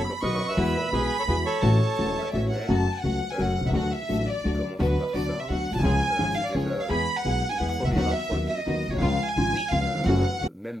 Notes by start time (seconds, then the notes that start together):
Already playing: B5
0.22 B1 B2 D#3 F#3 B3 D#4 F#4 B4 D#5 C#6
0.48 B4 E5
0.57 E2 E3 G#3 B3 E4 F#4 B5
0.92 B1 B2 E3 G#3 B3 E4 F#4 G#4 B4
1.19 A4 C#5
1.27 E2 E3 G#3 B3 E4 F#4 G#4 B4
1.45 A4 C#5
1.62 A1 A2 E3 A3 C#4 F#4 A5
1.97 E1 E2 E3 A3 C#4 F#4
2.17 E5
2.27 D5
2.33 A1 A2 E3 A3 C#4 F#4 C#5 E5
2.51 F#5
2.61 E5
2.68 F#1 F#2 C#3 F#3 A3 C#4 F#4 A5
2.96 F#5
3.03 C#2 C#3 F#3 A3 C#4 F#4
3.31 G#5
3.38 F#1 F#2 C#3 F#3 A3 C#4 F#4 F#5
3.61 B1
3.65 C2 C#2 E5
3.70 C#2 D2 D3 F#3 A3 F#4
3.74 D2 A3 D4 F#4 F#5
3.92 E5
4.09 A1 A2 D3 F#3 A3 D4 F#4
4.28 D5
4.44 D2 D3 F#3 A3 D4 F#4
4.79 D2 D3 F#3 B3 D4 F#4 B4
5.14 D2 D3 F#3 B3 D4 F#4 D5
5.41 E5
5.49 D2 D3 F#3 B3 D4 F#4 F#5
5.71 A#1
5.75 B1 C2 A5
5.80 C2 C#2 C#3 F3 G#3 C#4
5.84 C#2 C#4 F4 G#4 G#5
6.19 G#1 G#2 F3 G#3 C#4 F4 G#4
6.37 F5
6.45 D5
6.54 C#2 C#3 F3 G#3 C#4 F4 G#4 C#5
6.81 F5
6.89 E2 E3 G#3 B3 E4 G#4 B5
7.17 F#5
7.25 B1 B2 E3 G#3 B3 E4 G#4
7.52 G#5
7.60 E2 E3 G#3 B3 E4 G#4 F#5
7.83 C2
7.87 C#2 E5
7.92 D2 D#2 B3 D#4 F#4 F#5
7.96 D#2 D#3 F#3 B3 F#4
8.13 E5
8.30 D#2 D#3 F#3 B3 D#4 F#4
8.48 E5
8.58 D#5
8.66 D#2 D#3 F#3 B3 D#4 F#4
8.88 A#1
8.92 B1 C#5
8.96 C2
9.01 C#2 C#3 F3 G#3 C#4 F4 F5
9.27 G#5
9.36 G#1 G#2 C#3 F3 G#3 C#4 F4
9.71 C#2 C#3 F3 G#3 C#4 F4 F5
9.94 D#2
9.99 E2
10.04 F#1 F2 A3 C#4 F#4 F#5
10.08 F#2 C#3 F#3 A3 F#4
10.41 C#2 C#3 F#3 A3 C#4 F#4